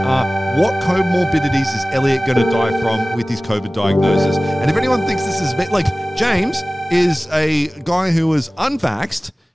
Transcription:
0, 0, Header, 1, 3, 480
1, 0, Start_track
1, 0, Key_signature, -2, "minor"
1, 0, Tempo, 1247401
1, 351, Tempo, 1442308
1, 831, Tempo, 1630435
1, 1313, Time_signature, 3, 2, 24, 8
1, 1791, Tempo, 1562500
1, 2271, Tempo, 1626016
1, 2862, End_track
2, 0, Start_track
2, 0, Title_t, "Accordion"
2, 0, Program_c, 0, 21
2, 0, Note_on_c, 0, 79, 73
2, 1062, Note_off_c, 0, 79, 0
2, 1320, Note_on_c, 0, 79, 63
2, 2264, Note_off_c, 0, 79, 0
2, 2862, End_track
3, 0, Start_track
3, 0, Title_t, "Upright piano"
3, 0, Program_c, 1, 0
3, 0, Control_c, 1, 64, 127
3, 0, Note_on_c, 1, 43, 51
3, 831, Note_on_c, 1, 58, 36
3, 832, Note_on_c, 1, 67, 33
3, 834, Note_on_c, 1, 69, 37
3, 1263, Note_off_c, 1, 43, 0
3, 1268, Note_on_c, 1, 43, 36
3, 1287, Note_on_c, 1, 50, 34
3, 1301, Note_off_c, 1, 58, 0
3, 1302, Note_off_c, 1, 67, 0
3, 1303, Note_off_c, 1, 69, 0
3, 1305, Note_on_c, 1, 55, 33
3, 1318, Control_c, 1, 64, 0
3, 1323, Note_on_c, 1, 58, 36
3, 1340, Note_on_c, 1, 69, 35
3, 1360, Note_on_c, 1, 74, 40
3, 1363, Control_c, 1, 64, 127
3, 2209, Note_off_c, 1, 43, 0
3, 2230, Note_off_c, 1, 50, 0
3, 2248, Note_off_c, 1, 55, 0
3, 2267, Note_off_c, 1, 58, 0
3, 2285, Note_off_c, 1, 69, 0
3, 2304, Note_off_c, 1, 74, 0
3, 2862, End_track
0, 0, End_of_file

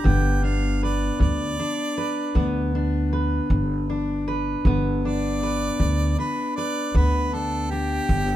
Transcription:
0, 0, Header, 1, 5, 480
1, 0, Start_track
1, 0, Key_signature, 1, "major"
1, 0, Tempo, 765306
1, 33, Time_signature, 12, 3, 24, 8
1, 5242, End_track
2, 0, Start_track
2, 0, Title_t, "Harmonica"
2, 0, Program_c, 0, 22
2, 36, Note_on_c, 0, 79, 80
2, 274, Note_on_c, 0, 77, 68
2, 283, Note_off_c, 0, 79, 0
2, 506, Note_off_c, 0, 77, 0
2, 523, Note_on_c, 0, 74, 77
2, 751, Note_off_c, 0, 74, 0
2, 759, Note_on_c, 0, 74, 96
2, 1692, Note_off_c, 0, 74, 0
2, 3162, Note_on_c, 0, 74, 98
2, 3856, Note_off_c, 0, 74, 0
2, 3886, Note_on_c, 0, 71, 77
2, 4111, Note_off_c, 0, 71, 0
2, 4115, Note_on_c, 0, 74, 93
2, 4367, Note_on_c, 0, 71, 82
2, 4376, Note_off_c, 0, 74, 0
2, 4601, Note_on_c, 0, 69, 86
2, 4611, Note_off_c, 0, 71, 0
2, 4833, Note_on_c, 0, 67, 95
2, 4842, Note_off_c, 0, 69, 0
2, 5242, Note_off_c, 0, 67, 0
2, 5242, End_track
3, 0, Start_track
3, 0, Title_t, "Steel-string acoustic guitar"
3, 0, Program_c, 1, 25
3, 0, Note_on_c, 1, 62, 50
3, 0, Note_on_c, 1, 67, 61
3, 25, Note_on_c, 1, 43, 72
3, 26, Note_on_c, 1, 59, 66
3, 270, Note_off_c, 1, 62, 0
3, 272, Note_on_c, 1, 62, 51
3, 461, Note_off_c, 1, 43, 0
3, 515, Note_off_c, 1, 67, 0
3, 518, Note_on_c, 1, 71, 69
3, 749, Note_on_c, 1, 43, 80
3, 997, Note_off_c, 1, 62, 0
3, 999, Note_on_c, 1, 62, 66
3, 1184, Note_off_c, 1, 43, 0
3, 1236, Note_off_c, 1, 71, 0
3, 1239, Note_on_c, 1, 71, 67
3, 1472, Note_off_c, 1, 59, 0
3, 1472, Note_on_c, 1, 43, 66
3, 1475, Note_on_c, 1, 59, 59
3, 1722, Note_off_c, 1, 62, 0
3, 1725, Note_on_c, 1, 62, 57
3, 1905, Note_off_c, 1, 43, 0
3, 1959, Note_off_c, 1, 71, 0
3, 1961, Note_on_c, 1, 71, 62
3, 2198, Note_on_c, 1, 43, 66
3, 2441, Note_off_c, 1, 62, 0
3, 2444, Note_on_c, 1, 62, 51
3, 2628, Note_off_c, 1, 43, 0
3, 2680, Note_off_c, 1, 71, 0
3, 2682, Note_on_c, 1, 71, 70
3, 2923, Note_on_c, 1, 43, 76
3, 2924, Note_off_c, 1, 59, 0
3, 2926, Note_on_c, 1, 59, 65
3, 3167, Note_off_c, 1, 62, 0
3, 3169, Note_on_c, 1, 62, 59
3, 3350, Note_off_c, 1, 43, 0
3, 3402, Note_off_c, 1, 71, 0
3, 3405, Note_on_c, 1, 71, 68
3, 3633, Note_on_c, 1, 43, 72
3, 3876, Note_off_c, 1, 62, 0
3, 3879, Note_on_c, 1, 62, 63
3, 4065, Note_off_c, 1, 43, 0
3, 4122, Note_off_c, 1, 71, 0
3, 4125, Note_on_c, 1, 71, 69
3, 4356, Note_on_c, 1, 43, 68
3, 4358, Note_off_c, 1, 59, 0
3, 4361, Note_on_c, 1, 59, 56
3, 4597, Note_off_c, 1, 62, 0
3, 4599, Note_on_c, 1, 62, 59
3, 4785, Note_off_c, 1, 43, 0
3, 4839, Note_off_c, 1, 62, 0
3, 4842, Note_on_c, 1, 62, 59
3, 5074, Note_on_c, 1, 43, 72
3, 5242, Note_off_c, 1, 43, 0
3, 5242, Note_off_c, 1, 59, 0
3, 5242, Note_off_c, 1, 62, 0
3, 5242, Note_off_c, 1, 71, 0
3, 5242, End_track
4, 0, Start_track
4, 0, Title_t, "Upright bass"
4, 0, Program_c, 2, 32
4, 34, Note_on_c, 2, 31, 95
4, 681, Note_off_c, 2, 31, 0
4, 755, Note_on_c, 2, 38, 86
4, 970, Note_off_c, 2, 38, 0
4, 1474, Note_on_c, 2, 38, 85
4, 2122, Note_off_c, 2, 38, 0
4, 2196, Note_on_c, 2, 31, 89
4, 2842, Note_off_c, 2, 31, 0
4, 2917, Note_on_c, 2, 31, 91
4, 3562, Note_off_c, 2, 31, 0
4, 3638, Note_on_c, 2, 38, 83
4, 3851, Note_off_c, 2, 38, 0
4, 4358, Note_on_c, 2, 38, 83
4, 5001, Note_off_c, 2, 38, 0
4, 5075, Note_on_c, 2, 31, 94
4, 5242, Note_off_c, 2, 31, 0
4, 5242, End_track
5, 0, Start_track
5, 0, Title_t, "Drums"
5, 34, Note_on_c, 9, 36, 71
5, 96, Note_off_c, 9, 36, 0
5, 755, Note_on_c, 9, 36, 67
5, 818, Note_off_c, 9, 36, 0
5, 1476, Note_on_c, 9, 36, 64
5, 1538, Note_off_c, 9, 36, 0
5, 2196, Note_on_c, 9, 36, 57
5, 2259, Note_off_c, 9, 36, 0
5, 2917, Note_on_c, 9, 36, 76
5, 2979, Note_off_c, 9, 36, 0
5, 3638, Note_on_c, 9, 36, 63
5, 3700, Note_off_c, 9, 36, 0
5, 4357, Note_on_c, 9, 36, 67
5, 4420, Note_off_c, 9, 36, 0
5, 5074, Note_on_c, 9, 36, 60
5, 5137, Note_off_c, 9, 36, 0
5, 5242, End_track
0, 0, End_of_file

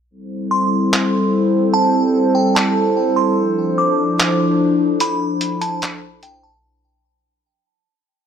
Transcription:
0, 0, Header, 1, 4, 480
1, 0, Start_track
1, 0, Key_signature, 0, "minor"
1, 0, Tempo, 408163
1, 125, Time_signature, 4, 2, 24, 8
1, 9718, End_track
2, 0, Start_track
2, 0, Title_t, "Synth bell"
2, 0, Program_c, 0, 98
2, 601, Note_on_c, 0, 84, 75
2, 1515, Note_off_c, 0, 84, 0
2, 2041, Note_on_c, 0, 81, 105
2, 2719, Note_off_c, 0, 81, 0
2, 2761, Note_on_c, 0, 79, 81
2, 2991, Note_off_c, 0, 79, 0
2, 3000, Note_on_c, 0, 81, 76
2, 3679, Note_off_c, 0, 81, 0
2, 3720, Note_on_c, 0, 84, 70
2, 3950, Note_off_c, 0, 84, 0
2, 4445, Note_on_c, 0, 86, 74
2, 5358, Note_off_c, 0, 86, 0
2, 5891, Note_on_c, 0, 83, 91
2, 6565, Note_off_c, 0, 83, 0
2, 6601, Note_on_c, 0, 81, 73
2, 6831, Note_off_c, 0, 81, 0
2, 7327, Note_on_c, 0, 79, 81
2, 7554, Note_off_c, 0, 79, 0
2, 7567, Note_on_c, 0, 81, 76
2, 7794, Note_off_c, 0, 81, 0
2, 9718, End_track
3, 0, Start_track
3, 0, Title_t, "Analog synth pad"
3, 0, Program_c, 1, 89
3, 126, Note_on_c, 1, 60, 75
3, 127, Note_on_c, 1, 55, 81
3, 127, Note_on_c, 1, 64, 70
3, 127, Note_on_c, 1, 69, 74
3, 127, Note_on_c, 1, 72, 88
3, 3927, Note_off_c, 1, 55, 0
3, 3927, Note_off_c, 1, 60, 0
3, 3965, Note_on_c, 1, 53, 81
3, 3965, Note_on_c, 1, 62, 75
3, 7758, Note_off_c, 1, 69, 0
3, 7759, Note_off_c, 1, 64, 0
3, 7759, Note_off_c, 1, 72, 0
3, 7766, Note_off_c, 1, 53, 0
3, 7766, Note_off_c, 1, 62, 0
3, 9718, End_track
4, 0, Start_track
4, 0, Title_t, "Drums"
4, 1099, Note_on_c, 9, 39, 102
4, 1217, Note_off_c, 9, 39, 0
4, 3020, Note_on_c, 9, 39, 109
4, 3137, Note_off_c, 9, 39, 0
4, 4940, Note_on_c, 9, 39, 108
4, 5058, Note_off_c, 9, 39, 0
4, 5884, Note_on_c, 9, 42, 75
4, 6002, Note_off_c, 9, 42, 0
4, 6362, Note_on_c, 9, 42, 77
4, 6479, Note_off_c, 9, 42, 0
4, 6604, Note_on_c, 9, 42, 54
4, 6722, Note_off_c, 9, 42, 0
4, 6845, Note_on_c, 9, 42, 70
4, 6860, Note_on_c, 9, 39, 106
4, 6963, Note_off_c, 9, 42, 0
4, 6977, Note_off_c, 9, 39, 0
4, 7323, Note_on_c, 9, 42, 69
4, 7440, Note_off_c, 9, 42, 0
4, 9718, End_track
0, 0, End_of_file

